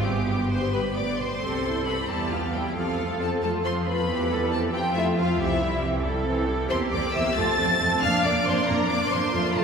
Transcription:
0.02 G1 G2 B3 G4 D6
0.49 C5 C6
0.73 G2 B4 B5
0.95 A2 D5 D6
1.19 B2 C5 C6
1.42 C2 C4 G4 A4
1.64 E4 C5
1.87 C4 G4 B4 B5
2.09 E2 G3 E4 G4 A4 A5
2.31 B3 F4 G4 F5
2.54 G3 E4 G4 G5
2.75 F2 F3 C4 F4 A4 F5
2.99 A3 F4
3.20 F3 C4 A4 A5
3.42 A3 F4 A4 A5
3.64 F3 C4 C5 C6
3.86 A3 F4 B4 B5
4.08 E2 E3 C4 G4
4.30 G3 E4 A4
4.51 E3 C4 G4 A4 A5
4.73 F2 F3 C4 F4 G4 G5
4.96 A3 E4 F4 E5
5.17 F3 C4 F4 F5
5.39 C2 E3 C4 E4 G4 E5
5.62 G3 E4
5.83 E3 C4 G4
6.05 G3 E4 A4
6.26 E3 C4
6.47 G3 E4
6.69 E2 A#3 C4 G4 C5 C6
6.91 E2 A#3 C4 D5 D6
7.13 E2 A#3 C4 E5 E6
7.36 F2 A3 C4 F4 A5 A6
7.59 F2 A3 C4 D4
7.80 F2 A3 C4
8.01 F2 A#3 D4 F5 F6
8.24 F2 A#3 D4 D5 D6
8.45 F2 A#3 D4 C5 C6
8.67 F2 A#3 D4 A#4 A#5
8.89 F2 A#3 D4 D5 D6
9.10 F2 A#3 D4 C5 C6
9.33 F2 A3 F4
9.55 F2 A3 F4 A4 A5

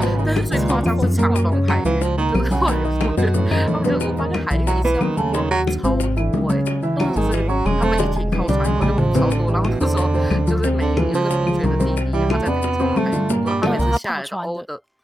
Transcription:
Already playing: G#1
0.02 B2 F3 B3 B4, high bongo, high conga, maracas
0.15 C#3, maracas
0.19 D#3 D#4 D#5, high bongo, high conga
0.25 A#2
0.35 F#2, high bongo, high conga, claves, maracas
0.51 C#2 A#2 D#3 G#3 B4, high conga, maracas
0.69 high bongo, high conga, maracas
0.85 F2 F3 F4 F5, high bongo, high conga, claves, maracas
1.02 F#2, high bongo, low bongo, high conga, maracas
1.18 A#2 A#3 A#4, high conga, maracas
1.35 high bongo, high conga, claves, maracas
1.52 C#3 C#4 C#5, high bongo, high conga, maracas
1.68 F#3, high bongo, high conga, claves, maracas
1.85 C#2 E3 F3 F4 F5, high bongo, high conga, maracas
2.01 F3, high bongo, high conga, maracas
2.17 D#3 A#3 A#4 A#5, high bongo, high conga, maracas
2.34 B1 C3, high bongo, low bongo, high conga, claves, maracas
2.51 C#3 F#3 F#4 F#5, high conga, maracas
2.68 B2 D#3 B3 B4, high bongo, high conga, maracas
2.84 D#3 D#4 D#5, high bongo, high conga, maracas
3.01 high bongo, high conga, claves, maracas
3.17 F#2 B2 B3 B4, high bongo, high conga, maracas
3.34 A2, low bongo, high conga, maracas
3.51 F#2 G#2 D#3 D#4 D#5, low bongo, high conga, claves, maracas
3.68 E2 A2, high conga, maracas
3.84 G2 B2 B3 B4, low bongo, high conga, maracas
4.00 G#2, high bongo, claves, maracas
4.17 D#3 D#4 D#5, high bongo, high conga, maracas
4.34 high bongo, high conga, claves, maracas
4.50 B1 E3 E4 E5, high bongo, high conga, maracas
4.67 F#3, high bongo, high conga, maracas
4.84 E3 B3 B4 B5, high bongo, high conga, maracas
5.01 D#2 D#3, high bongo, low bongo, high conga, claves, maracas
5.17 C#3 A3 A4 A5, high conga, maracas
5.33 C#3 D#3 C#4 C#5, high bongo, high conga, maracas
5.51 F#3 F#4 F#5, high bongo, high conga, maracas
5.67 high bongo, high conga, claves, maracas
5.83 G#1 C3 C4 C5, high bongo, high conga, maracas
6.00 high bongo, high conga, maracas
6.16 E3 E4 E5, high bongo, high conga, claves, maracas
6.33 C#2, high bongo, low bongo, high conga, maracas
6.49 C#3 C#4 C#5, high conga, maracas
6.66 high bongo, high conga, claves, maracas
6.83 E3 E4 E5, high bongo, high conga, maracas
6.99 F#3, high bongo, high conga, claves, maracas
7.16 G#1 D#3 G#3 G#4 G#5, high bongo, high conga, maracas
7.32 E3, high bongo, high conga, maracas
7.49 F#3 C#4 C#5 C#6, high bongo, high conga, maracas
7.65 E1 G#3, high bongo, low bongo, high conga, claves, maracas
7.82 A3 C4 C5 C6, high conga, maracas
7.98 D3 G#3 D4 D5, high bongo, maracas
8.15 C3 G#3 G#4 G#5, high conga, maracas
8.32 E3, low bongo, high conga, claves, maracas
8.48 C2 D3 G3 D4 D5, high conga, maracas
8.65 G#3, low bongo, maracas
8.81 A#1 G3 G#3 G#4 G#5, low bongo, low conga, claves, maracas
8.98 A1 F3, low conga, maracas
9.15 C3 E3 C4 C5, low bongo, low conga, maracas
9.31 D3, high bongo, high conga, claves, maracas
9.48 G2 E3 E4 G4, high bongo, high conga, maracas
9.64 B2, high bongo, high conga, claves, maracas
9.80 E2 C3 D3 C4 C5, high bongo, high conga, maracas
9.97 high bongo, high conga, maracas
10.14 C3 C4 C5, high bongo, high conga, maracas
10.30 D2, high bongo, low bongo, high conga, claves, maracas
10.47 F3 F4 A4, high conga, maracas
10.64 C3 C4 C5, high bongo, high conga, maracas
10.80 D3, high bongo, high conga, maracas
10.97 E3 F3 F4 A4, high bongo, high conga, claves, maracas
11.13 C#2 F3, high bongo, high conga, maracas
11.30 C#3 C#4 C#5, high bongo, high conga, maracas
11.46 F3 F4 G#4, high bongo, high conga, claves, maracas
11.63 C2 D#3, high bongo, low bongo, high conga, maracas
11.79 C3 C4 C5, high conga, maracas
11.97 high bongo, high conga, claves, maracas
12.13 E3 G3 E4 G4, high bongo, high conga, maracas
12.29 A3, high bongo, high conga, claves, maracas
12.46 E2 C3 B3 D4 D5, high bongo, high conga, maracas
12.62 high bongo, high conga, maracas
12.79 C3 C4 C5, high bongo, high conga, maracas
12.96 G2 A3, high bongo, low bongo, high conga, claves, maracas
13.12 D3 D4 F4, high conga, maracas
13.29 A#2 A#3 A#4, high bongo, high conga, maracas
13.46 G3, high bongo, high conga, maracas
13.63 D3 A3 D4 F4, high bongo, high conga, claves, maracas
13.79 C2 A#3, high bongo, high conga, maracas
13.95 A#2 A#3 A#4, maracas

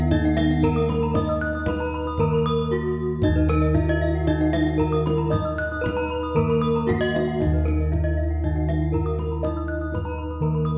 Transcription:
Already playing: D#2 B3 D#4 E4
0.00 F#5
0.11 D#3 A#3 D#4 D#5, kendang low
0.24 F#5, kendang slap
0.37 E5, kendang high
0.45 B3
0.51 F#5, kendang slap
0.62 E4 A#4 A#5, kendang low
0.74 A#3 D#6
0.89 B5, kendang high
1.03 A#5, kendang slap
1.14 D#4 D#5 D#6, kendang high, kendang low
1.27 E6, kendang slap
1.41 F#6
1.53 D#6, kendang slap
1.66 E4 B4 B5, kendang high, kendang low
1.80 A#5, kendang slap
1.94 B5
2.05 D#6, kendang slap
2.18 D#3 A#3 A#4 A#5, kendang low
2.33 B5
2.46 D#6
2.71 E4 F#4
3.22 D#3 D#4 D#5, kendang high, kendang low
3.27 D#2
3.36 B4
3.49 A#4, kendang high
3.62 D#4 D#5, kendang slap
3.74 E4 F#4 E5, kendang low
3.88 D#5, kendang slap
4.01 E5
4.09 F#4
4.15 F#5
4.27 D#3 D#4 D#5, kendang low
4.41 F#5, kendang slap
4.48 E4
4.53 E5, kendang high
4.66 F#4 F#5, kendang slap
4.78 E4 A#4 A#5, kendang low
4.92 D#6, kendang slap
5.06 E4 B5, kendang high
5.18 A#5, kendang slap
5.30 D#4 D#5 D#6, kendang high, kendang low
5.45 E6
5.58 F#6
5.72 D#6, kendang slap
5.81 E4 B4 B5
5.86 kendang high, kendang low
5.97 A#5, kendang slap
6.10 B5
6.23 D#6
6.35 D#3 A#3 A#4 A#5, kendang low
6.50 B5, kendang slap
6.62 D#6
6.76 A#5, kendang slap
6.87 E4 F#4 F#5, kendang high, kendang low
7.01 D#5
7.15 E5, kendang high
7.28 F#5, kendang slap
7.40 D#3 D#4 D#5, kendang high, kendang low
7.45 D#2
7.53 B4
7.65 A#4, kendang high
7.80 D#5, kendang slap
7.92 E4 E5, kendang low
8.04 D#5, kendang slap
8.17 E5
8.31 F#5
8.44 D#3 D#4 D#5, kendang low
8.53 F#4 F#5, kendang slap
8.69 E5, kendang high
8.79 E4 F#5, kendang slap
8.92 E4 A#4 A#5, kendang low
9.04 F#4 D#6, kendang slap
9.19 B5, kendang high
9.28 E4 A#5
9.33 kendang slap
9.43 D#4 D#5 D#6, kendang high, kendang low
9.57 E6, kendang slap
9.68 F#6
9.78 E4 D#6, kendang slap
9.90 D#4 E4
9.94 B4 B5, kendang high, kendang low
10.05 A#5, kendang slap
10.18 B5
10.31 D#6, kendang slap
10.41 D#3 A#3 A#4 A#5, kendang low
10.54 B5, kendang slap
10.65 D#6

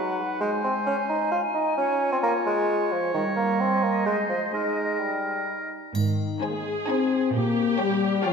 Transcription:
Already playing: F#3 D#4 B4 F#5
0.40 G#3 C5 G#5
0.64 C4
0.86 C#4
1.09 D#4
1.32 F4
1.55 D#4
1.77 C#4 F4 C#5
2.12 C4
2.23 A#3
2.46 G#3
2.92 F3
3.14 D#3 G3 D#5
3.37 A#3
3.60 C4
3.83 A#3
4.06 G#3 C5
4.29 F3
4.53 G#3 D#4 A#4
5.00 G3
5.95 G#2 D#3, triangle
6.41 G#3 D#4 G#4 C5 G#5
6.48 A#3
6.55 G#3
6.87 C4 D#4 C5 G#5
7.33 A#2 A#3 G4
7.78 G3 G4 C#5 G5
8.24 F3 F4 G4 C#5 G5

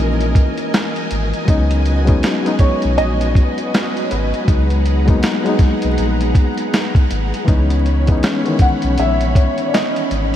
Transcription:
Already playing: E3 G#3 A#3 C#4 D#4 F#4 A#4 D#5 G#5
0.00 A#1
0.21 closed hi-hat
0.35 kick, closed hi-hat
0.58 closed hi-hat
0.74 snare, closed hi-hat
0.96 closed hi-hat
1.11 G#1, closed hi-hat
1.34 closed hi-hat
1.45 F#3 G#3 B3 C#4 F#4 B4, kick, closed hi-hat
1.49 C#2 D#4
1.71 closed hi-hat
1.86 closed hi-hat
2.05 F#3 G#3 B3 C#4, kick, closed hi-hat
2.09 D#4
2.23 snare, closed hi-hat
2.43 F#3 G#3 B3 C#4, closed hi-hat
2.47 D#4
2.59 C#5, kick, closed hi-hat
2.82 B1, closed hi-hat
2.98 A#1 D#5, closed hi-hat
3.21 closed hi-hat
3.35 kick, closed hi-hat
3.58 closed hi-hat
3.74 snare, closed hi-hat
3.97 closed hi-hat
4.04 C#5
4.11 G#1 B4, closed hi-hat
4.34 closed hi-hat
4.45 C#2 F#3 G#3 B3 G#4 F#5 A#5, kick, closed hi-hat
4.50 D#4
4.70 closed hi-hat
4.86 closed hi-hat
5.05 F#3 G#3 A#3 B3, kick, closed hi-hat
5.10 D#4
5.23 snare, closed hi-hat
5.44 F#3 G#3 B3, closed hi-hat
5.49 D#4
5.59 kick, snare, closed hi-hat
5.82 B1, closed hi-hat
5.98 A#1, closed hi-hat
6.21 closed hi-hat
6.35 kick, closed hi-hat
6.58 closed hi-hat
6.74 snare, closed hi-hat
6.95 kick, closed hi-hat
7.11 G#1, closed hi-hat
7.34 closed hi-hat
7.44 E3 G#3 B3 C#4 C#5 B5, kick, closed hi-hat
7.49 C#2 D#4
7.70 closed hi-hat
7.86 closed hi-hat
8.07 E3 G#3 B3 C#4, kick, closed hi-hat
8.12 D#4
8.23 snare, closed hi-hat
8.43 D#3 G#3 B3 C#4, closed hi-hat
8.48 D#3 E3
8.59 F#5, kick, closed hi-hat
8.82 B1, closed hi-hat
8.98 A#1 E5, closed hi-hat
9.21 closed hi-hat
9.35 C#5, kick, closed hi-hat
9.58 closed hi-hat
9.68 D5
9.74 D#5, snare, closed hi-hat
9.96 closed hi-hat
10.11 G#1, closed hi-hat

